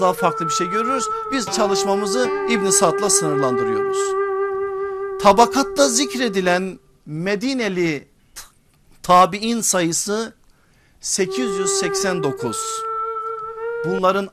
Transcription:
0.00 A#4
0.16 A#4
0.28 A4
1.47 G3
1.51 F#4
1.68 G4
2.24 D4
11.24 G4
12.38 A#4
12.46 A4
13.54 A#4

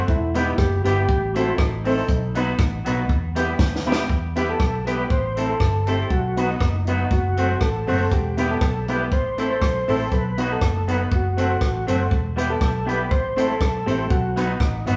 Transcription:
0.08 E1 E4, kick
0.34 G3 B3 D#4 E4 G4 B4, closed hi-hat
0.58 F#1 G4, kick, cross-stick
0.84 G1 G3 B3 E4 G4 B4, closed hi-hat
1.09 A1, kick
1.35 A3 C4 E4 F#4 A4 C5, closed hi-hat
1.58 A1 D#4, kick, cross-stick
1.84 A3 C4 E4 A4 C5, open hi-hat
2.08 B1, kick, hi-hat pedal
2.35 F#3 B3 D#4 F#4 B4, closed hi-hat
2.59 A1, kick, cross-stick
2.85 B1 F#3 B3 D#4 F#4 B4, closed hi-hat
3.09 E2, kick
3.35 G3 B3 E4 G4 B4, closed hi-hat
3.59 D#2, kick, snare
3.76 snare
3.86 G3 B3 E4 G4 B4
3.92 snare
4.09 E2, kick
4.36 G3 B3 E4 G4 B4, closed hi-hat
4.50 A4
4.60 B1, muted clean electric guitar stroke, kick, cross-stick
4.86 G3 B3 E4 G4 B4, closed hi-hat
5.10 A1 C5, kick
5.37 A3 C4 E4 A4 C5, closed hi-hat
5.50 A4
5.60 G1, kick, cross-stick
5.87 A3 C4 E4 G4 A4 C5, closed hi-hat
6.10 B1 F#4, kick
6.37 F#3 B3 D#4 F#4 B4, closed hi-hat
6.49 D#4
6.60 F#1, muted clean electric guitar stroke, kick, cross-stick
6.87 F#3 B3 D#4 F#4 B4, closed hi-hat
7.11 F#1 F#4, kick
7.37 F#3 A3 C4 F#4 A4 C5, closed hi-hat
7.61 A1 A4, kick, cross-stick
7.87 F#1 F#3 A3 C4 F#4 A4 C5, open hi-hat
8.11 E1 G4, kick, hi-hat pedal
8.37 G3 B3 E4 G4 B4, closed hi-hat
8.51 A4
8.61 B1, muted clean electric guitar stroke, kick, cross-stick
8.88 G3 B3 E4 G4 B4, closed hi-hat
9.12 A1 C5, kick
9.38 A3 C4 E4 A4 C5, closed hi-hat
9.51 C5
9.61 B1, kick, cross-stick
9.88 A1 A3 C4 E4 A4 C5, open hi-hat
10.12 B1 B4, kick, hi-hat pedal
10.37 F#3 B3 D#4 F#4 B4, closed hi-hat
10.52 A4
10.61 F#1, muted clean electric guitar stroke, kick, cross-stick
10.88 F#3 B3 D#4 F#4 B4, closed hi-hat
11.12 F#1 F#4, kick
11.37 F#3 A3 C4 F#4 A4 C5, closed hi-hat
11.61 A1, kick, cross-stick
11.87 F#1 F#3 A3 C4 F#4 A4 C5, closed hi-hat
12.11 E1, kick
12.36 G3 B3 E4 G4 B4, closed hi-hat
12.50 A4
12.60 B1, muted clean electric guitar stroke, kick, cross-stick
12.86 G3 B3 E4 G4 B4, closed hi-hat
13.11 A1 C5, kick
13.36 A3 C4 E4 A4 C5, closed hi-hat
13.48 A4
13.61 B1, kick, cross-stick
13.86 A1 A3 C4 E4 G4 A4 C5, closed hi-hat
14.10 B1 F#4, kick
14.36 F#3 B3 D#4 F#4 B4, closed hi-hat
14.48 D#4
14.60 A1, muted clean electric guitar stroke, kick, cross-stick
14.86 G1 F#3 B3 D#4 F#4 B4, closed hi-hat

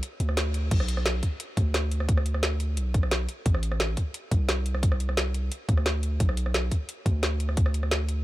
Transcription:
0.03 closed hi-hat
0.20 D2, closed hi-hat
0.29 cross-stick
0.37 snare, closed hi-hat
0.54 closed hi-hat
0.71 B1, kick, closed hi-hat, crash
0.80 cross-stick
0.88 closed hi-hat
0.97 cross-stick
1.06 snare, closed hi-hat
1.23 kick, closed hi-hat
1.40 closed hi-hat
1.57 D2, kick, closed hi-hat
1.74 snare, closed hi-hat
1.92 closed hi-hat
2.00 cross-stick
2.09 kick, closed hi-hat
2.17 cross-stick
2.26 closed hi-hat
2.34 cross-stick
2.43 snare, closed hi-hat
2.60 closed hi-hat
2.77 B1, closed hi-hat
2.94 kick, closed hi-hat
3.03 cross-stick
3.11 snare, closed hi-hat
3.29 closed hi-hat
3.46 A1, kick, closed hi-hat
3.54 cross-stick
3.63 closed hi-hat
3.72 cross-stick
3.80 snare, closed hi-hat
3.97 kick, closed hi-hat
4.14 closed hi-hat
4.31 C2, kick, closed hi-hat
4.49 snare, closed hi-hat
4.66 closed hi-hat
4.75 cross-stick
4.83 kick, closed hi-hat
4.92 cross-stick
5.00 closed hi-hat
5.09 cross-stick
5.17 snare, closed hi-hat
5.34 closed hi-hat
5.52 closed hi-hat
5.69 D2, kick, closed hi-hat
5.77 cross-stick
5.86 snare, closed hi-hat
6.03 closed hi-hat
6.20 B1, kick, closed hi-hat
6.29 cross-stick
6.37 closed hi-hat
6.46 cross-stick
6.54 snare, closed hi-hat
6.71 kick, closed hi-hat
6.89 closed hi-hat
7.06 D2, kick, closed hi-hat
7.23 snare, closed hi-hat
7.40 closed hi-hat
7.49 cross-stick
7.57 kick, closed hi-hat
7.66 cross-stick
7.74 closed hi-hat
7.83 cross-stick
7.91 snare, closed hi-hat
8.09 closed hi-hat

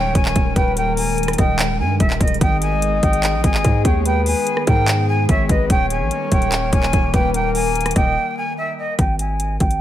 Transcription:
Already playing: D#1 D#3 G3 G#3 A#4 C#5 G5
0.15 D#1 G#5, kick, closed hi-hat
0.25 clap
0.36 D#1, kick, closed hi-hat
0.56 D#1 B4 G5, kick, closed hi-hat
0.77 A#4 G5, closed hi-hat
0.97 G#5, open hi-hat
1.18 closed hi-hat
1.23 closed hi-hat
1.28 cross-stick, closed hi-hat
1.33 closed hi-hat
1.38 D#1 D#5 G5, kick, cross-stick, closed hi-hat
1.59 clap, closed hi-hat
1.79 G2 G#5
2.00 D#1 E5, kick, closed hi-hat
2.10 clap
2.21 D#1 D#5, kick, closed hi-hat
2.28 closed hi-hat
2.34 closed hi-hat
2.41 G#1 B3 G#4 D#5 G5, kick, closed hi-hat
2.62 G#5, closed hi-hat
2.82 closed hi-hat
3.02 G#1 G5, kick, closed hi-hat
3.13 closed hi-hat
3.23 clap, closed hi-hat
3.34 A#1
3.44 G#1 G#5, kick, closed hi-hat
3.54 clap
3.64 G#2, kick, closed hi-hat
3.85 D#2 C#5 G5, kick, closed hi-hat
4.06 B4 G5, closed hi-hat
4.26 G#5, open hi-hat
4.47 closed hi-hat
4.57 cross-stick
4.67 G#2 A#4 G5, kick, closed hi-hat
4.88 clap, closed hi-hat
5.08 G#5
5.29 G#1 C#5 E5, kick, closed hi-hat
5.49 G#1 B4 D#5, kick, closed hi-hat
5.70 D#1 D#3 G3 A#3 A#4 C#5 G5, kick, closed hi-hat
5.90 G#5, closed hi-hat
6.01 A#1
6.11 closed hi-hat
6.32 D#1 G5, kick, closed hi-hat
6.42 closed hi-hat
6.52 clap, closed hi-hat
6.73 D#1 G#5, kick, closed hi-hat
6.83 clap
6.93 D#1, kick, closed hi-hat
7.14 D#1 B4 G5, kick, closed hi-hat
7.34 A#4 G5, closed hi-hat
7.55 G#5, open hi-hat
7.75 closed hi-hat
7.81 closed hi-hat
7.86 cross-stick, closed hi-hat
7.91 closed hi-hat
7.96 D#1 D#5 G5, kick, cross-stick, closed hi-hat
8.37 G#5
8.57 E5
8.78 D#5
8.99 G#1 G5, kick, closed hi-hat
9.19 G#5, closed hi-hat
9.40 closed hi-hat
9.59 G#1 G5, kick, closed hi-hat
9.71 closed hi-hat

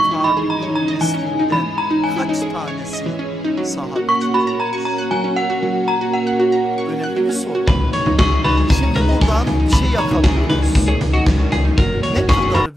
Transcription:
Already playing: E3 G#3 C#4 D#4 G#4
0.00 C#6
0.11 E4
0.24 D#4 B5
0.37 G#4
0.50 A#5
0.63 C#5
0.75 A#5
0.88 D#5
1.01 E3 G#5
1.14 C#4
1.39 D#4
1.52 E3 E4 B5
1.78 A#5
1.91 D#4
2.04 G#5
2.16 E4
2.29 D#4
2.42 G#4
2.68 C#5
2.93 D#5
3.06 E3
3.19 C#4
3.45 D#4
3.57 F#3 A#3 F#4
3.96 F#4
4.09 C#6
4.21 F#5
4.34 F#4 B5
4.47 A#5
4.60 A#5
4.73 C#6
4.85 A#5
4.98 F#6
5.11 F#3 G#5
5.24 C#4
5.36 F#5
5.50 F#4
5.63 F#3
5.88 A#5
6.01 F#4
6.13 F#5
6.27 F#5
6.40 F#4
6.52 A#5
6.78 C#6
7.04 F#6
7.16 F#3
7.29 C#4
7.55 F#4
7.67 C#2 E3 G#3 D#4 G#4 B4, kick, closed hi-hat
7.93 C#5, closed hi-hat
8.06 C#2 D#4
8.19 C#2 G#4 C#6, kick, snare, closed hi-hat
8.32 E4
8.44 C#2 D#4 B4 B5, open hi-hat
8.57 G#4
8.70 C#2 A#5, kick, closed hi-hat
8.83 C#5
8.96 C#2 B4, closed hi-hat
9.09 D#5
9.21 C#2 E3 G#5, kick, snare, closed hi-hat
9.34 C#4
9.47 C#2, closed hi-hat
9.60 D#4
9.73 C#2 E3 A#4 B4 B5, kick, closed hi-hat
9.98 C#5 A#5, closed hi-hat
10.11 C#2 D#4
10.24 C#2 G#4 G#5, kick, snare, closed hi-hat
10.37 E4
10.49 C#2 D#4 B4, closed hi-hat
10.62 G#4
10.75 C#2, kick, closed hi-hat
10.88 G#4 C#5
11.01 C#2, closed hi-hat
11.14 F#4 D#5
11.26 C#2 E3, kick, snare, closed hi-hat
11.39 C#4
11.52 C#2 G#4, closed hi-hat
11.65 D#4
11.78 F#1 F#3 A#3 C#4 F#4 A#4, kick, closed hi-hat
12.03 C#5, closed hi-hat
12.16 F#1 F#4
12.29 F#1 G#4 C#6, kick, snare, closed hi-hat
12.42 F#5
12.54 F#1 F#4 A#4 B5, closed hi-hat

